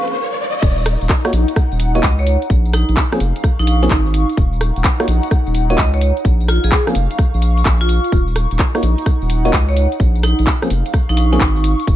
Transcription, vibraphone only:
1.95 2.13 D#5 medium
2.19 2.36 C#5 medium
2.74 2.94 D#4 medium
3.59 3.64 D#4 medium
3.67 3.77 D#4 medium
3.83 4.30 D#4 loud
5.70 5.87 D#5 loud
5.94 6.11 C#5 medium
6.49 6.61 F4 medium
6.64 6.81 G#4 medium
7.81 8.19 F4 medium
9.45 9.63 D#5 loud
9.69 9.86 C#5 medium
10.24 10.44 D#4 medium
11.09 11.14 D#4 medium
11.17 11.27 D#4 medium
11.33 11.79 D#4 medium

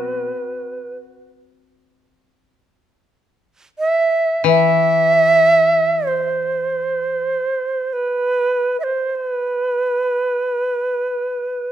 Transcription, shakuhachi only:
0.00 0.96 B4 soft
3.79 4.43 E5 medium
4.47 6.09 E5 medium
6.07 7.94 C5 medium
7.93 8.79 B4 medium
8.80 9.15 C5 medium
8.80 8.85 E5 soft
9.15 9.28 C5 medium
9.28 11.72 B4 medium

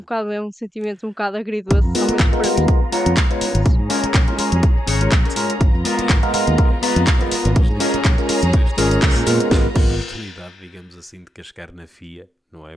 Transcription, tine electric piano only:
1.95 2.29 G#3 medium
1.95 2.30 B3 medium
1.95 2.30 F4 medium
1.95 2.30 A#4 medium
2.33 2.41 G#3 medium
2.33 2.41 B3 medium
2.33 2.41 F4 medium
2.33 2.42 A#4 loud
2.44 2.66 G#3 medium
2.44 2.66 B3 medium
2.44 2.66 F4 medium
2.44 2.66 A#4 medium
2.68 2.78 G#3 medium
2.68 2.79 B3 medium
2.68 2.79 F4 medium
2.68 2.79 A#4 medium
2.92 3.27 G#3 medium
2.92 3.27 B3 medium
2.92 3.27 F4 medium
2.92 3.27 A#5 medium
3.30 3.44 G#3 medium
3.30 3.44 B3 medium
3.30 3.44 F4 medium
3.30 3.45 B4 medium
3.90 4.06 G#3 medium
3.90 4.06 C#4 medium
3.90 4.06 F4 medium
3.90 4.06 A#4 loud
4.27 4.36 G#3 medium
4.27 4.36 C#4 medium
4.27 4.36 F4 medium
4.27 4.36 A#4 loud
4.39 4.49 G#3 medium
4.39 4.49 C#4 medium
4.39 4.49 F4 medium
4.39 4.50 A#4 medium
5.01 5.09 G#3 medium
5.01 5.09 C#4 medium
5.01 5.09 F4 medium
5.01 5.10 A#4 medium
5.36 5.52 G#3 medium
5.36 5.52 C#4 medium
5.36 5.52 F4 medium
5.36 5.53 A#4 loud
5.85 6.20 G#3 medium
5.85 6.20 B3 medium
5.85 6.20 F4 medium
5.85 6.20 A#4 medium
6.23 6.31 G#3 medium
6.23 6.31 B3 medium
6.23 6.31 F4 medium
6.23 6.31 A#4 loud
6.33 6.56 G#3 medium
6.33 6.56 B3 medium
6.33 6.56 F4 medium
6.33 6.56 A#4 medium
6.58 6.68 G#3 medium
6.58 6.69 B3 medium
6.58 6.69 F4 medium
6.58 6.69 A#4 loud
6.82 7.17 G#3 medium
6.82 7.17 B3 medium
6.82 7.17 F4 medium
6.82 7.18 A#5 medium
7.20 7.34 G#3 medium
7.20 7.34 B3 medium
7.20 7.35 F4 medium
7.20 7.35 B4 medium
7.80 7.96 G#3 medium
7.80 7.96 C#4 medium
7.80 7.96 F4 medium
7.80 7.96 A#4 loud
8.18 8.26 G#3 medium
8.18 8.26 C#4 medium
8.18 8.27 F4 medium
8.18 8.27 A#4 loud
8.29 8.39 G#3 medium
8.29 8.39 C#4 medium
8.29 8.39 F4 medium
8.29 8.40 A#4 medium
8.77 9.00 G#3 loud
8.77 9.00 C#4 medium
8.77 9.00 F4 medium
8.77 9.00 A#4 loud
9.02 9.24 G#3 medium
9.02 9.24 C#4 medium
9.02 9.24 F4 medium
9.02 9.24 A#4 medium
9.26 9.49 G#3 loud
9.26 9.50 B3 medium
9.26 9.51 F4 medium
9.26 9.51 A#4 loud
9.50 9.65 G#3 medium
9.50 9.66 B3 medium
9.50 9.66 F4 medium
9.50 9.66 A#4 medium
9.74 9.94 G#3 medium
9.74 9.94 B3 medium
9.74 9.94 F4 medium
9.74 9.95 A#4 medium

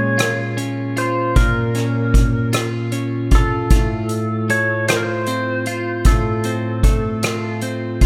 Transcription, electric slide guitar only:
0.00 0.54 C#5 medium
0.98 1.38 C5 medium
1.36 2.50 A#4 medium
3.35 4.47 A4 medium
4.50 4.88 C#5 medium
4.89 4.96 C5 medium
4.96 5.03 A#4 medium
5.03 6.09 C5 medium
6.06 7.58 A4 medium

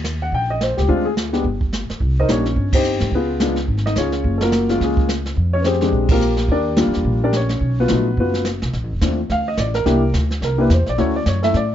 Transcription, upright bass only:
0.00 0.29 D#2 medium
0.32 0.74 A#1 medium
0.78 0.88 C#2 medium
0.88 1.42 D2 medium
1.45 1.86 G1 medium
1.90 muted upright bass stroke soft
2.01 2.27 C2 medium
2.29 2.55 A#1 medium
2.56 2.98 G1 medium
3.01 3.11 G#2 medium
3.11 3.65 C#2 medium
3.68 3.95 G#1 medium
3.97 4.23 C#2 medium
4.24 4.78 F#1 medium
4.81 5.34 C#2 medium
5.37 5.90 F2 medium
5.92 6.46 A#1 medium
6.48 6.84 D#2 medium
6.87 6.96 F2 medium
6.96 7.04 E2 medium
7.05 7.59 A#1 medium
7.61 7.87 B1 medium
7.91 8.17 A#1 medium
8.17 8.59 F#1 medium
8.63 8.73 B1 medium
8.74 8.83 A#1 medium
8.83 8.92 A1 soft
8.92 9.00 F1 medium
9.01 9.29 D#2 medium
9.30 9.57 D2 medium
9.58 9.85 A1 medium
9.86 10.13 C2 medium
10.14 10.41 D2 medium
10.41 10.69 C2 medium
10.70 10.80 E2 medium
10.79 10.88 C2 medium
10.88 10.97 A#1 medium
10.98 11.25 D2 medium
11.26 11.53 F#2 medium
11.54 11.74 A2 medium

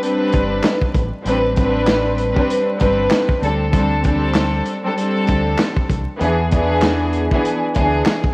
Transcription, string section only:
0.00 1.02 G3 loud
0.00 1.02 C4 medium
0.00 1.03 D4 medium
0.00 1.03 B4 loud
1.24 1.53 G3 loud
1.24 1.54 C4 medium
1.24 1.55 D4 medium
1.24 1.55 B4 loud
1.55 2.28 G3 loud
1.55 2.29 C4 medium
1.55 2.29 D4 medium
1.55 2.30 B4 loud
2.34 2.63 G3 medium
2.34 2.64 C4 medium
2.34 2.64 D4 medium
2.34 2.65 B4 medium
2.78 3.37 G3 loud
2.78 3.38 C4 medium
2.78 3.38 D4 medium
2.78 3.39 B4 loud
3.41 3.71 G3 medium
3.41 3.71 C4 medium
3.41 3.71 D4 medium
3.41 3.72 A4 medium
3.72 4.01 G3 loud
3.72 4.02 C4 medium
3.72 4.02 D4 medium
3.72 4.03 A4 loud
4.02 4.76 G3 loud
4.02 4.76 C4 medium
4.02 4.77 D4 medium
4.02 4.77 A4 loud
4.83 4.92 G3 loud
4.83 4.93 C4 medium
4.83 4.94 D4 medium
4.83 4.95 A4 medium
4.94 5.96 G3 loud
4.94 5.96 C4 medium
4.94 5.97 D4 medium
4.94 5.97 A4 loud
6.19 6.49 E3 loud
6.19 6.49 B3 medium
6.19 6.50 D4 medium
6.19 6.50 G#4 loud
6.50 7.23 E3 loud
6.50 7.24 B3 medium
6.50 7.24 D4 medium
6.50 7.25 G#4 loud
7.31 7.59 E3 loud
7.31 7.59 B3 medium
7.31 7.60 D4 medium
7.31 7.60 G#4 medium
7.73 8.32 E3 medium
7.73 8.32 B3 medium
7.73 8.33 D4 medium
7.73 8.33 G#4 loud

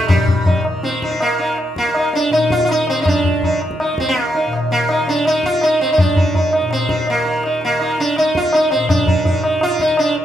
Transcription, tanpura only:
0.00 1.74 D#2 medium
0.00 0.09 A#2 medium
0.00 0.64 D#3 medium
0.09 2.29 A#2 medium
0.64 1.19 D#3 medium
1.19 2.83 D#3 medium
1.74 3.92 D#2 medium
2.29 4.46 A#2 medium
2.84 3.39 D#3 medium
3.39 5.00 D#3 medium
3.92 6.08 D#2 medium
4.46 6.61 A#2 medium
5.00 5.53 D#3 medium
5.53 7.14 D#3 medium
6.08 8.22 D#2 medium
6.61 8.74 A#2 medium
7.14 7.69 D#3 medium
7.69 9.28 D#3 medium
8.22 10.25 D#2 medium
8.75 10.25 A#2 medium
9.28 9.83 D#3 medium
9.83 10.25 D#3 medium

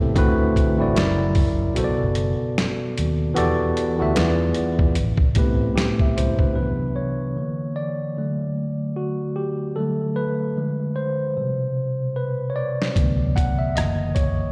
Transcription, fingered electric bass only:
0.00 0.11 C#2 medium
0.17 0.50 D2 loud
0.81 0.94 A1 medium
0.98 1.65 F#1 loud
1.78 1.97 B1 medium
2.01 2.34 F#1 medium
2.98 3.31 D#2 medium
3.38 3.71 E2 medium
4.02 4.15 D2 medium
4.18 4.51 E2 loud
4.58 muted fingered electric bass stroke soft
4.80 5.00 E2 medium
4.98 5.65 A1 medium
6.18 6.51 C#2 medium
12.97 13.73 D2 medium
13.78 14.51 F#1 medium

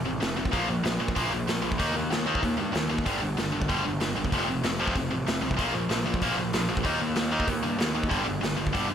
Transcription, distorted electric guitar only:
0.05 0.19 F2 medium
0.05 0.20 C3 medium
0.21 0.35 F2 medium
0.21 0.35 C3 medium
0.37 0.51 F2 medium
0.37 0.51 C3 medium
0.52 0.67 A#2 medium
0.52 0.67 F3 medium
0.52 0.68 A#3 loud
0.69 0.83 A#2 medium
0.69 0.83 F3 medium
0.84 0.98 A#2 medium
0.84 0.99 F3 medium
1.00 1.15 A#2 medium
1.00 1.15 F3 medium
1.16 1.31 A#2 medium
1.16 1.31 F3 medium
1.16 1.32 A#3 loud
1.32 1.46 A#2 medium
1.32 1.46 F3 medium
1.48 1.61 A#2 medium
1.48 1.62 F3 medium
1.62 1.77 A#2 medium
1.62 1.77 F3 medium
1.78 1.94 D#3 medium
1.78 1.94 A#3 medium
1.78 1.94 D#4 loud
1.95 2.09 D#3 medium
1.95 2.09 A#3 medium
2.10 2.25 D#3 medium
2.10 2.25 A#3 medium
2.27 2.41 D#3 medium
2.27 2.41 A#3 loud
2.27 2.42 D#4 loud
2.42 2.57 D#3 medium
2.42 2.57 A#3 medium
2.58 2.72 D#3 medium
2.58 2.73 A#3 medium
2.73 2.88 D#3 medium
2.73 2.88 A#3 medium
2.90 3.04 D#3 medium
2.90 3.04 A#3 medium
3.06 3.20 G2 medium
3.06 3.20 D3 medium
3.06 3.21 G3 loud
3.21 3.36 G2 medium
3.21 3.36 D3 medium
3.37 3.51 G2 medium
3.37 3.52 D3 medium
3.52 3.67 G2 medium
3.52 3.67 D3 medium
3.69 3.84 G2 medium
3.69 3.84 D3 loud
3.69 3.84 G3 medium
3.86 3.99 G2 medium
3.86 4.00 D3 medium
4.01 4.15 G2 medium
4.01 4.15 D3 medium
4.16 4.31 G2 medium
4.16 4.31 D3 medium
4.33 4.48 F2 medium
4.33 4.48 C3 loud
4.33 4.48 F3 loud
4.49 4.63 F2 medium
4.49 4.63 C3 medium
4.64 4.78 F2 medium
4.64 4.78 C3 medium
4.79 4.94 F2 medium
4.79 4.95 C3 loud
4.79 4.95 F3 loud
4.95 5.09 F2 medium
4.95 5.10 C3 medium
5.11 5.25 F2 medium
5.11 5.25 C3 medium
5.27 5.41 F2 medium
5.27 5.41 C3 medium
5.42 5.57 F2 medium
5.42 5.57 C3 medium
5.57 5.73 A#2 medium
5.57 5.73 F3 medium
5.57 5.73 A#3 loud
5.74 5.88 A#2 medium
5.74 5.88 F3 medium
5.89 6.04 A#2 medium
5.89 6.04 F3 medium
6.06 6.20 A#2 medium
6.06 6.20 F3 medium
6.22 6.37 A#2 medium
6.22 6.37 F3 medium
6.22 6.37 A#3 medium
6.38 6.52 A#2 medium
6.38 6.52 F3 medium
6.54 6.68 A#2 medium
6.54 6.68 F3 medium
6.69 6.83 A#2 medium
6.69 6.83 F3 medium
6.84 6.99 D#3 medium
6.84 7.00 A#3 medium
6.84 7.00 D#4 medium
7.00 7.15 D#3 medium
7.00 7.15 A#3 medium
7.16 7.31 D#3 medium
7.16 7.31 A#3 medium
7.32 7.45 D#3 loud
7.32 7.46 A#3 medium
7.32 7.47 D#4 loud
7.47 7.62 D#3 medium
7.47 7.62 A#3 medium
7.63 7.78 D#3 medium
7.63 7.78 A#3 medium
7.79 7.93 D#3 medium
7.79 7.94 A#3 medium
7.95 8.09 D#3 medium
7.95 8.10 A#3 medium
8.09 8.24 G2 medium
8.09 8.24 D3 medium
8.09 8.26 G3 medium
8.25 8.40 G2 medium
8.25 8.40 D3 medium
8.41 8.56 G2 medium
8.41 8.56 D3 medium
8.57 8.72 G2 medium
8.57 8.72 D3 medium
8.73 8.88 G2 medium
8.73 8.88 D3 medium
8.73 8.89 G3 medium
8.89 8.95 G2 medium
8.89 8.95 D3 medium

